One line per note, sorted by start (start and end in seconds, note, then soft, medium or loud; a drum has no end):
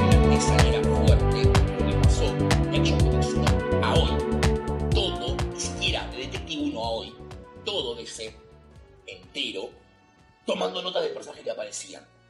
0.00 4.88 D3 medium
0.00 1.06 A3 medium
0.00 4.88 B3 medium
0.00 1.06 F#4 medium
0.00 0.13 B4 loud
0.12 0.21 D2 medium
0.12 1.10 A4 loud
0.12 kick loud
0.12 closed hi-hat medium
0.24 0.33 D2 medium
0.24 closed hi-hat soft
0.36 closed hi-hat medium
0.48 0.57 D2 medium
0.48 closed hi-hat soft
0.60 0.69 D2 medium
0.60 kick loud
0.60 clap loud
0.60 closed hi-hat medium
0.72 closed hi-hat soft
0.84 0.93 D2 medium
0.84 closed hi-hat medium
0.96 1.05 D2 medium
0.96 closed hi-hat soft
1.08 1.17 G1 medium
1.08 2.98 G3 medium
1.08 1.76 G4 loud
1.08 kick loud
1.08 closed hi-hat medium
1.20 1.29 G1 medium
1.20 closed hi-hat soft
1.32 closed hi-hat medium
1.44 1.53 G1 medium
1.44 kick medium
1.44 closed hi-hat soft
1.55 1.65 G1 medium
1.55 kick loud
1.55 clap loud
1.55 closed hi-hat medium
1.68 closed hi-hat soft
1.79 1.89 D2 medium
1.79 closed hi-hat soft
1.91 2.01 G1 medium
1.91 closed hi-hat soft
2.03 2.13 G1 medium
2.03 kick loud
2.03 closed hi-hat medium
2.15 2.25 G1 medium
2.15 closed hi-hat soft
2.28 closed hi-hat medium
2.40 2.49 G2 medium
2.40 closed hi-hat soft
2.51 2.61 D2 loud
2.51 3.01 E4 medium
2.51 kick loud
2.51 clap loud
2.51 closed hi-hat medium
2.64 closed hi-hat soft
2.76 2.85 D2 medium
2.76 closed hi-hat medium
2.88 2.97 D2 medium
2.88 closed hi-hat soft
3.00 3.09 D2 medium
3.00 4.90 A3 medium
3.00 4.90 F#4 medium
3.00 3.49 F#4 loud
3.00 kick loud
3.00 closed hi-hat medium
3.12 3.21 D2 medium
3.12 closed hi-hat soft
3.24 closed hi-hat medium
3.36 3.45 D2 medium
3.36 closed hi-hat soft
3.47 3.57 F#2 medium
3.47 3.97 B4 loud
3.47 kick loud
3.47 clap loud
3.47 closed hi-hat medium
3.60 closed hi-hat soft
3.72 3.81 F#2 medium
3.72 closed hi-hat soft
3.84 3.94 F#2 medium
3.84 closed hi-hat soft
3.96 4.05 D2 loud
3.96 4.43 A4 loud
3.96 kick loud
3.96 closed hi-hat medium
4.08 4.17 D2 medium
4.08 closed hi-hat soft
4.20 closed hi-hat medium
4.32 4.41 D2 medium
4.32 closed hi-hat soft
4.44 4.53 D2 medium
4.44 4.93 A4 loud
4.44 kick loud
4.44 clap loud
4.44 closed hi-hat medium
4.56 closed hi-hat soft
4.68 4.77 D2 medium
4.68 closed hi-hat medium
4.80 4.89 D2 medium
4.80 closed hi-hat soft
4.92 5.01 A#1 medium
4.92 6.82 F3 medium
4.92 6.82 A#3 medium
4.92 6.82 D4 medium
4.92 5.39 F4 loud
4.92 kick loud
4.92 closed hi-hat medium
5.04 5.14 A#1 medium
5.04 closed hi-hat soft
5.16 closed hi-hat medium
5.28 5.37 A#1 medium
5.28 kick medium
5.28 closed hi-hat soft
5.40 5.49 A#1 loud
5.40 6.08 F4 medium
5.40 kick loud
5.40 clap loud
5.40 closed hi-hat medium
5.52 closed hi-hat soft
5.64 5.73 F2 medium
5.64 closed hi-hat soft
5.76 5.85 A#1 medium
5.76 closed hi-hat soft
5.88 5.97 A#1 medium
5.88 kick loud
5.88 closed hi-hat medium
6.00 6.09 A#1 medium
6.00 closed hi-hat soft
6.12 closed hi-hat medium
6.24 6.33 A#1 medium
6.24 closed hi-hat soft
6.36 6.45 F2 medium
6.36 6.85 E4 medium
6.36 kick loud
6.36 clap loud
6.36 closed hi-hat medium
6.48 closed hi-hat soft
6.60 6.69 F2 medium
6.60 closed hi-hat medium
6.71 6.81 F2 medium
6.71 closed hi-hat soft
6.84 6.93 D2 medium
6.84 8.74 D3 medium
6.84 8.74 A3 medium
6.84 9.69 B3 medium
6.84 8.74 F#4 medium
6.84 7.33 F#4 loud
6.84 kick loud
6.84 closed hi-hat medium
6.96 7.05 D2 medium
6.96 closed hi-hat soft
7.08 closed hi-hat medium
7.20 7.29 D2 medium
7.20 closed hi-hat soft
7.32 7.41 F#2 medium
7.32 7.81 B4 loud
7.32 kick loud
7.32 clap loud
7.32 closed hi-hat medium
7.44 closed hi-hat soft
7.56 7.65 F#2 medium
7.56 closed hi-hat soft
7.68 7.77 F#2 medium
7.68 closed hi-hat soft
7.79 7.89 D2 medium
7.79 8.27 A4 loud
7.79 kick loud
7.79 closed hi-hat medium
7.92 8.01 D2 medium
7.92 closed hi-hat soft
8.04 closed hi-hat medium
8.16 8.25 D2 medium
8.16 closed hi-hat soft
8.28 8.37 D2 medium
8.28 8.77 A4 loud
8.28 kick loud
8.28 clap loud
8.28 closed hi-hat medium
8.40 closed hi-hat soft
8.52 8.61 D2 medium
8.52 closed hi-hat medium
8.64 8.73 D2 medium
8.64 closed hi-hat soft
8.76 8.85 G1 medium
8.76 9.71 G3 medium
8.76 9.71 D4 medium
8.76 9.00 G4 loud
8.76 kick loud
8.76 closed hi-hat medium
8.88 8.97 G1 medium
8.88 closed hi-hat soft
8.99 9.49 F#4 loud
8.99 closed hi-hat medium
9.12 9.21 G1 medium
9.12 kick medium
9.12 closed hi-hat soft
9.24 9.33 G1 medium
9.24 kick loud
9.24 clap loud
9.24 closed hi-hat medium
9.36 closed hi-hat soft
9.48 9.58 D2 medium
9.48 10.40 E4 medium
9.48 closed hi-hat soft
9.60 9.69 G1 medium
9.60 closed hi-hat soft
9.71 9.81 A1 medium
9.71 10.67 E3 medium
9.71 10.67 A3 medium
9.71 10.67 C#4 medium
9.71 kick loud
9.71 closed hi-hat medium
9.84 9.94 A1 medium
9.84 closed hi-hat soft
9.96 closed hi-hat medium
10.08 10.18 A2 medium
10.08 closed hi-hat soft
10.20 10.29 E1 medium
10.20 kick loud
10.20 clap loud
10.20 closed hi-hat medium
10.32 closed hi-hat soft
10.44 10.53 E1 medium
10.44 closed hi-hat medium
10.56 10.66 E1 medium
10.56 closed hi-hat soft